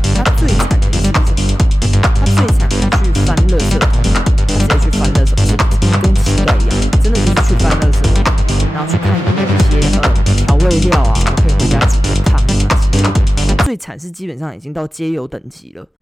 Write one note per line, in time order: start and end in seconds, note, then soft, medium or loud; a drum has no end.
0.04 0.20 G1 medium
0.04 0.13 G2 loud
0.04 open hi-hat loud
0.15 0.21 G3 medium
0.15 closed hi-hat medium
0.26 0.30 G2 medium
0.26 kick loud
0.26 clap loud
0.26 closed hi-hat medium
0.38 0.47 A#2 medium
0.38 closed hi-hat medium
0.48 0.65 F1 loud
0.48 0.58 G2 medium
0.48 open hi-hat loud
0.60 clap medium
0.60 closed hi-hat medium
0.71 kick loud
0.71 closed hi-hat medium
0.82 0.88 G2 medium
0.82 closed hi-hat medium
0.93 1.09 G1 loud
0.93 0.99 F2 loud
0.93 open hi-hat loud
1.04 1.10 G3 medium
1.04 closed hi-hat medium
1.15 kick loud
1.15 clap loud
1.15 closed hi-hat medium
1.26 1.30 G2 loud
1.26 closed hi-hat soft
1.37 1.54 G1 medium
1.37 open hi-hat loud
1.49 closed hi-hat medium
1.60 kick loud
1.60 closed hi-hat medium
1.71 closed hi-hat medium
1.82 1.98 G1 loud
1.82 1.86 A#2 loud
1.82 open hi-hat loud
1.93 2.02 G2 medium
1.93 closed hi-hat soft
2.04 kick loud
2.04 clap loud
2.04 closed hi-hat medium
2.15 2.24 G2 loud
2.15 closed hi-hat soft
2.26 2.42 G2 loud
2.26 2.30 G2 medium
2.26 open hi-hat loud
2.38 2.44 G2 medium
2.38 clap medium
2.38 closed hi-hat medium
2.48 kick loud
2.48 closed hi-hat medium
2.60 2.66 G2 medium
2.60 closed hi-hat medium
2.71 2.87 G1 loud
2.71 2.80 G2 loud
2.71 open hi-hat loud
2.82 2.88 G3 medium
2.82 closed hi-hat soft
2.93 2.97 G2 medium
2.93 kick loud
2.93 clap loud
2.93 closed hi-hat soft
3.04 closed hi-hat soft
3.15 3.31 G1 medium
3.15 3.25 G2 medium
3.15 open hi-hat medium
3.27 closed hi-hat soft
3.37 kick loud
3.37 closed hi-hat medium
3.49 closed hi-hat soft
3.60 3.76 G1 medium
3.60 3.69 G2 loud
3.60 open hi-hat loud
3.71 3.77 G3 medium
3.71 closed hi-hat medium
3.82 3.86 G2 medium
3.82 kick loud
3.82 clap loud
3.82 closed hi-hat medium
3.93 4.02 A#2 medium
3.93 closed hi-hat soft
4.04 4.20 F1 loud
4.04 4.14 G2 medium
4.04 open hi-hat loud
4.16 clap medium
4.16 closed hi-hat medium
4.26 kick loud
4.26 closed hi-hat medium
4.38 4.44 G2 medium
4.38 closed hi-hat medium
4.48 4.65 G1 loud
4.48 4.55 G2 medium
4.48 open hi-hat loud
4.60 4.66 G3 medium
4.60 closed hi-hat soft
4.71 kick loud
4.71 clap loud
4.71 closed hi-hat medium
4.82 4.86 G2 loud
4.82 closed hi-hat soft
4.93 5.09 G1 medium
4.93 open hi-hat medium
5.04 closed hi-hat medium
5.15 kick loud
5.15 closed hi-hat medium
5.27 closed hi-hat medium
5.37 5.54 G1 loud
5.37 5.44 G2 loud
5.37 open hi-hat loud
5.49 5.55 G#2 loud
5.49 closed hi-hat soft
5.60 kick loud
5.60 clap loud
5.60 closed hi-hat medium
5.71 5.75 G2 loud
5.71 closed hi-hat soft
5.82 5.98 G2 loud
5.82 5.95 F3 medium
5.82 open hi-hat medium
5.93 5.97 G2 loud
5.93 clap medium
5.93 closed hi-hat medium
6.04 kick loud
6.04 closed hi-hat medium
6.04 riser medium
6.16 6.21 G2 medium
6.16 closed hi-hat medium
6.26 6.42 G1 loud
6.26 6.36 G2 loud
6.26 open hi-hat loud
6.38 6.44 G3 medium
6.38 closed hi-hat medium
6.49 6.52 G2 medium
6.49 kick loud
6.49 clap loud
6.49 closed hi-hat medium
6.60 closed hi-hat medium
6.71 6.87 G1 medium
6.71 6.80 G2 medium
6.71 open hi-hat medium
6.82 closed hi-hat medium
6.93 kick loud
6.93 closed hi-hat medium
7.04 closed hi-hat medium
7.15 7.31 G1 medium
7.15 7.25 G2 loud
7.15 open hi-hat loud
7.27 7.33 G3 medium
7.27 closed hi-hat medium
7.37 7.41 G2 medium
7.37 kick loud
7.37 clap loud
7.37 closed hi-hat medium
7.49 7.58 A#2 medium
7.49 closed hi-hat soft
7.59 7.76 F1 loud
7.59 7.69 G2 medium
7.59 open hi-hat medium
7.71 clap medium
7.71 closed hi-hat medium
7.82 kick loud
7.82 closed hi-hat medium
7.93 7.99 G2 medium
7.93 closed hi-hat medium
8.04 8.20 G1 loud
8.04 8.10 G2 medium
8.04 kick medium
8.04 open hi-hat loud
8.16 8.22 G3 medium
8.16 closed hi-hat medium
8.26 kick loud
8.26 clap loud
8.26 closed hi-hat medium
8.38 8.41 G2 loud
8.38 closed hi-hat medium
8.49 8.65 G1 medium
8.49 open hi-hat medium
8.60 closed hi-hat medium
8.93 8.97 G2 medium
9.04 9.13 G2 loud
9.27 9.30 G2 loud
9.37 9.44 G3 medium
9.49 9.58 G2 medium
9.60 9.69 G2 medium
9.60 kick loud
9.60 closed hi-hat medium
9.71 closed hi-hat medium
9.82 9.98 G1 loud
9.82 9.88 D3 medium
9.82 open hi-hat loud
9.93 9.97 G3 medium
9.93 closed hi-hat medium
10.04 10.10 G2 medium
10.04 kick loud
10.04 clap loud
10.04 closed hi-hat medium
10.16 10.22 G2 medium
10.16 closed hi-hat medium
10.26 10.42 G1 medium
10.26 10.33 G2 medium
10.26 open hi-hat medium
10.38 closed hi-hat medium
10.48 kick loud
10.48 closed hi-hat medium
10.60 10.66 D3 medium
10.60 closed hi-hat medium
10.71 10.87 G1 medium
10.71 open hi-hat loud
10.82 closed hi-hat medium
10.93 10.99 G2 medium
10.93 kick loud
10.93 clap loud
10.93 closed hi-hat medium
11.04 11.10 G2 medium
11.04 closed hi-hat medium
11.15 11.31 F1 loud
11.15 open hi-hat loud
11.21 closed hi-hat medium
11.27 clap medium
11.27 closed hi-hat medium
11.37 11.61 G2 medium
11.37 kick loud
11.37 closed hi-hat medium
11.49 closed hi-hat medium
11.60 11.76 G1 loud
11.60 11.66 C3 medium
11.60 open hi-hat loud
11.71 11.80 A#2 medium
11.71 closed hi-hat medium
11.82 kick loud
11.82 clap loud
11.82 closed hi-hat medium
11.93 closed hi-hat medium
12.04 12.20 G1 medium
12.04 12.13 G2 medium
12.04 open hi-hat loud
12.16 closed hi-hat medium
12.26 12.33 G2 medium
12.26 kick loud
12.26 closed hi-hat medium
12.38 closed hi-hat medium
12.48 12.65 G1 loud
12.48 12.52 G3 medium
12.48 open hi-hat loud
12.60 closed hi-hat medium
12.71 12.77 G2 medium
12.71 kick loud
12.71 clap loud
12.71 closed hi-hat medium
12.82 closed hi-hat medium
12.93 13.06 G2 medium
12.93 13.09 G2 loud
12.93 open hi-hat loud
12.99 closed hi-hat medium
13.04 13.10 F2 medium
13.04 clap medium
13.04 closed hi-hat medium
13.15 13.25 G2 medium
13.15 kick loud
13.15 closed hi-hat medium
13.27 closed hi-hat medium
13.37 13.54 G1 loud
13.37 13.44 D3 medium
13.37 open hi-hat loud
13.49 13.52 G3 medium
13.49 closed hi-hat medium
13.60 13.66 G2 medium
13.60 kick loud
13.60 clap loud
13.60 closed hi-hat medium